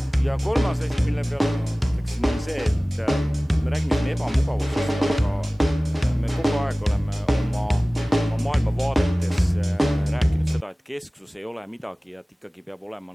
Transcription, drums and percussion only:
0.13 kick, closed hi-hat
0.39 closed hi-hat
0.56 kick, snare, closed hi-hat
0.81 closed hi-hat
0.90 snare
0.98 kick, closed hi-hat
1.23 closed hi-hat
1.40 snare, closed hi-hat
1.66 closed hi-hat
1.82 kick, closed hi-hat
2.08 closed hi-hat
2.24 kick, snare, closed hi-hat
2.49 closed hi-hat
2.58 snare
2.66 kick, closed hi-hat
2.91 closed hi-hat
3.08 snare, closed hi-hat
3.34 closed hi-hat
3.50 kick, closed hi-hat
3.75 closed hi-hat
3.91 kick, snare, closed hi-hat
4.17 closed hi-hat
4.27 snare
4.34 kick, closed hi-hat
4.60 snare, closed hi-hat
4.76 snare
4.89 snare
5.02 snare
5.10 snare
5.18 kick, closed hi-hat
5.43 closed hi-hat
5.60 kick, snare, closed hi-hat
5.85 closed hi-hat
5.94 snare
6.02 kick, closed hi-hat
6.28 snare, closed hi-hat
6.44 snare, closed hi-hat
6.71 closed hi-hat
6.86 kick, closed hi-hat
7.12 closed hi-hat
7.28 kick, snare, closed hi-hat
7.53 closed hi-hat
7.70 kick, closed hi-hat
7.95 snare, closed hi-hat
8.12 snare, closed hi-hat
8.39 closed hi-hat
8.54 kick, closed hi-hat
8.79 closed hi-hat
8.96 kick, snare, closed hi-hat
9.21 closed hi-hat
9.30 snare
9.38 kick, closed hi-hat
9.63 closed hi-hat
9.80 snare, closed hi-hat
10.06 closed hi-hat
10.21 kick, closed hi-hat
10.47 closed hi-hat

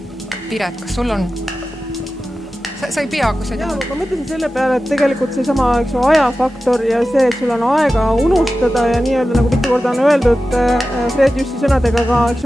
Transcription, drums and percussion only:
0.20 closed hi-hat, cabasa
0.32 finger snap, closed hi-hat, cabasa
0.50 cabasa
0.78 closed hi-hat, cabasa
0.90 closed hi-hat, cabasa
1.08 cabasa
1.36 closed hi-hat, cabasa
1.48 finger snap, closed hi-hat, cabasa
1.66 cabasa
1.95 closed hi-hat, cabasa
2.07 closed hi-hat, cabasa
2.24 closed hi-hat, cabasa
2.53 closed hi-hat, cabasa
2.65 finger snap, closed hi-hat, cabasa
2.83 cabasa
3.11 closed hi-hat, cabasa
3.23 closed hi-hat, cabasa
3.41 cabasa
3.70 closed hi-hat, cabasa
3.81 finger snap, closed hi-hat, cabasa
4.00 cabasa
4.28 closed hi-hat, cabasa
4.40 closed hi-hat, cabasa
4.57 closed hi-hat, cabasa
4.86 closed hi-hat, cabasa
4.98 finger snap, closed hi-hat, cabasa
5.16 cabasa
5.44 closed hi-hat, cabasa
5.57 closed hi-hat, cabasa
5.74 closed hi-hat, cabasa
6.03 closed hi-hat, cabasa
6.15 finger snap, closed hi-hat, cabasa
6.33 cabasa
6.61 closed hi-hat, cabasa
6.73 closed hi-hat, cabasa
6.90 closed hi-hat, cabasa
7.20 closed hi-hat, cabasa
7.32 finger snap, closed hi-hat, cabasa
7.50 cabasa
7.78 closed hi-hat, cabasa
7.89 kick, closed hi-hat, cabasa
8.19 cabasa
8.36 closed hi-hat, cabasa
8.47 finger snap, closed hi-hat, cabasa
8.77 closed hi-hat, cabasa
8.94 kick, closed hi-hat, cabasa
9.06 closed hi-hat, cabasa
9.35 closed hi-hat, low conga, cabasa
9.52 kick, closed hi-hat, low conga, cabasa
9.64 finger snap, closed hi-hat, cabasa
9.94 cabasa
10.10 closed hi-hat, cabasa
10.22 kick, closed hi-hat, cabasa
10.52 cabasa
10.68 closed hi-hat, cabasa
10.80 finger snap, closed hi-hat, cabasa
11.09 closed hi-hat, cabasa
11.27 kick, closed hi-hat, cabasa
11.39 closed hi-hat, cabasa
11.68 kick, closed hi-hat, cabasa
11.85 kick, closed hi-hat, cabasa
11.97 finger snap, closed hi-hat, cabasa
12.15 low conga
12.27 cabasa

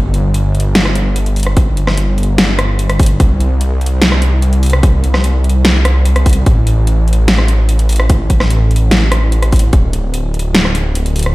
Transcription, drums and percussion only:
0.14 closed hi-hat
0.34 closed hi-hat
0.55 closed hi-hat
0.60 closed hi-hat
0.75 snare, closed hi-hat
0.85 cross-stick
0.95 closed hi-hat
1.16 closed hi-hat
1.26 closed hi-hat
1.36 closed hi-hat, open hi-hat
1.43 cross-stick, closed hi-hat
1.57 kick, closed hi-hat
1.77 closed hi-hat
1.87 cross-stick, snare
1.97 closed hi-hat
2.18 closed hi-hat
2.23 closed hi-hat
2.38 snare, closed hi-hat
2.59 cross-stick, closed hi-hat
2.79 closed hi-hat
2.90 cross-stick, closed hi-hat
2.99 kick, closed hi-hat, open hi-hat
3.06 closed hi-hat
3.20 kick, closed hi-hat
3.40 closed hi-hat
3.61 closed hi-hat
3.81 closed hi-hat
3.86 closed hi-hat
4.02 snare, closed hi-hat
4.12 cross-stick
4.22 closed hi-hat
4.42 closed hi-hat
4.53 closed hi-hat
4.63 closed hi-hat, open hi-hat
4.70 cross-stick, closed hi-hat
4.83 kick, closed hi-hat
5.04 closed hi-hat
5.14 cross-stick, snare
5.24 closed hi-hat
5.44 closed hi-hat
5.49 closed hi-hat
5.65 snare, closed hi-hat
5.85 cross-stick, closed hi-hat
6.05 closed hi-hat
6.16 cross-stick, closed hi-hat
6.26 kick, closed hi-hat, open hi-hat
6.33 closed hi-hat
6.46 kick, closed hi-hat
6.67 closed hi-hat
6.87 closed hi-hat
7.08 closed hi-hat
7.13 closed hi-hat
7.28 snare, closed hi-hat
7.38 cross-stick
7.48 closed hi-hat
7.69 closed hi-hat
7.79 closed hi-hat
7.89 closed hi-hat, open hi-hat
7.96 cross-stick, closed hi-hat
8.10 kick, closed hi-hat
8.30 kick, closed hi-hat
8.40 cross-stick, snare
8.50 closed hi-hat
8.71 closed hi-hat
8.76 closed hi-hat
8.91 snare, closed hi-hat
9.12 cross-stick, closed hi-hat
9.32 closed hi-hat
9.43 cross-stick, closed hi-hat
9.52 kick, closed hi-hat, open hi-hat
9.59 closed hi-hat
9.73 kick, closed hi-hat
9.93 closed hi-hat
10.14 closed hi-hat
10.34 closed hi-hat
10.39 closed hi-hat
10.55 snare, closed hi-hat
10.65 cross-stick
10.75 closed hi-hat
10.95 closed hi-hat
11.06 closed hi-hat
11.16 closed hi-hat, open hi-hat
11.23 cross-stick, closed hi-hat

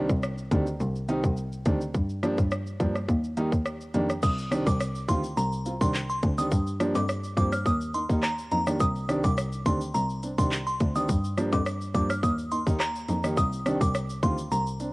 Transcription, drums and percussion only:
0.10 kick, shaker
0.23 cross-stick, shaker
0.38 shaker
0.51 kick, closed hi-hat, shaker
0.67 shaker
0.80 shaker
0.96 shaker
1.09 closed hi-hat, shaker
1.24 kick, shaker
1.37 shaker
1.52 shaker
1.66 kick, closed hi-hat, shaker
1.81 shaker
1.94 kick, shaker
2.09 shaker
2.23 cross-stick, closed hi-hat, shaker
2.38 kick, shaker
2.51 cross-stick, shaker
2.67 shaker
2.80 kick, closed hi-hat, shaker
2.95 cross-stick, shaker
3.09 kick, shaker
3.24 shaker
3.37 closed hi-hat, shaker
3.52 kick, shaker
3.66 cross-stick, shaker
3.81 shaker
3.94 closed hi-hat, shaker
4.10 cross-stick, shaker
4.23 kick, crash, shaker
4.38 shaker
4.52 cross-stick, closed hi-hat, shaker
4.67 kick, shaker
4.80 cross-stick, shaker
4.95 shaker
5.09 kick, closed hi-hat, shaker
5.24 shaker
5.37 shaker
5.52 shaker
5.66 closed hi-hat, shaker
5.81 kick, shaker
5.94 clap, shaker
6.10 shaker
6.23 kick, closed hi-hat, shaker
6.38 shaker
6.51 kick, shaker
6.67 shaker
6.80 cross-stick, closed hi-hat, shaker
6.95 high timbale, shaker
7.09 cross-stick, shaker
7.24 shaker
7.37 kick, closed hi-hat, shaker
7.52 cross-stick, shaker
7.66 kick, shaker
7.81 shaker
7.94 closed hi-hat, shaker
8.10 kick, shaker
8.23 cross-stick, clap, shaker
8.38 shaker
8.51 closed hi-hat, shaker
8.67 cross-stick, shaker
8.80 kick, shaker
8.95 shaker
9.09 cross-stick, closed hi-hat, shaker
9.24 kick, shaker
9.37 cross-stick, shaker
9.52 shaker
9.66 kick, closed hi-hat, shaker
9.81 shaker
9.95 shaker
10.10 shaker
10.23 closed hi-hat, shaker
10.38 kick, shaker
10.51 clap, shaker
10.67 shaker
10.80 kick, closed hi-hat, shaker
10.95 shaker
11.08 kick, shaker
11.24 shaker
11.37 cross-stick, closed hi-hat, shaker
11.52 kick, high timbale, shaker
11.66 cross-stick, shaker
11.81 shaker
11.94 kick, closed hi-hat, shaker
12.10 cross-stick, shaker
12.23 kick, shaker
12.38 shaker
12.51 closed hi-hat, shaker
12.67 kick, shaker
12.80 cross-stick, clap, shaker
12.95 shaker
13.08 closed hi-hat, shaker
13.24 cross-stick, shaker
13.37 kick, shaker
13.52 shaker
13.66 cross-stick, closed hi-hat, shaker
13.81 kick, shaker
13.94 cross-stick, shaker
14.10 shaker
14.23 kick, closed hi-hat, shaker
14.38 shaker
14.52 shaker
14.67 shaker
14.80 closed hi-hat, shaker

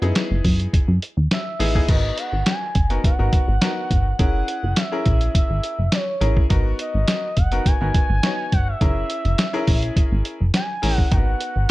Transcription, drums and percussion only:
0.02 closed hi-hat
0.15 snare, closed hi-hat
0.45 kick, open hi-hat
0.60 closed hi-hat
0.73 kick, closed hi-hat
1.02 closed hi-hat
1.31 snare, closed hi-hat
1.60 open hi-hat
1.75 kick
1.89 kick, closed hi-hat, crash
2.18 closed hi-hat
2.46 snare, closed hi-hat
2.75 kick, closed hi-hat
2.90 closed hi-hat
3.04 kick, closed hi-hat
3.33 kick, closed hi-hat
3.62 snare, closed hi-hat
3.91 kick, closed hi-hat
4.19 kick, closed hi-hat
4.48 closed hi-hat
4.76 snare, closed hi-hat
5.06 kick, closed hi-hat
5.21 closed hi-hat
5.35 kick, closed hi-hat
5.63 closed hi-hat
5.92 snare, closed hi-hat
6.21 closed hi-hat
6.37 kick
6.50 kick, closed hi-hat
6.79 closed hi-hat
7.08 snare, closed hi-hat
7.37 kick, closed hi-hat
7.52 closed hi-hat
7.66 kick, closed hi-hat
7.94 kick, closed hi-hat
8.23 snare, closed hi-hat
8.52 kick, closed hi-hat
8.81 kick, closed hi-hat
9.10 closed hi-hat
9.25 closed hi-hat
9.38 snare, closed hi-hat
9.67 kick, open hi-hat
9.83 closed hi-hat
9.96 kick, closed hi-hat
10.25 closed hi-hat
10.54 snare, closed hi-hat
10.83 open hi-hat
10.98 kick
11.12 kick, closed hi-hat
11.41 closed hi-hat

